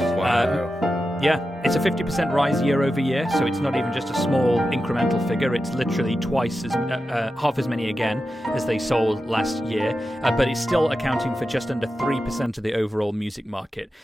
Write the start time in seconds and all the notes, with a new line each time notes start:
Already playing: F2
0.01 F4 D5
0.42 G4 D#5
0.81 F3 C4 A4 F5
1.23 A#4 G5
1.65 F3 A3 C4 A4 F5
2.13 G5
2.22 F5
2.30 D#5
2.38 F5
2.51 F3 A3 C4
3.25 A5
3.31 G2 A#4 G5
3.73 A4 F5
4.14 F3 G3 D5 A5
4.18 A#3
4.56 A#4 G5
4.99 F3 G3 A#3 A#4 F5
5.85 F3 G3 A#3
6.70 C3 A#4 G5
7.57 A#3 C4 D#4
8.00 C5 A5
8.45 A#3 C4 D#4 D#5 A#5
8.91 A#4 G5
9.35 A#3 C4 D#4 A#4 G5
9.80 C5 A5
10.25 A#2 F5 A#5
10.68 D#5 C6
11.12 A#3 C4 F4 F5 A#5
12.00 A#3 C4 F4 F5 C6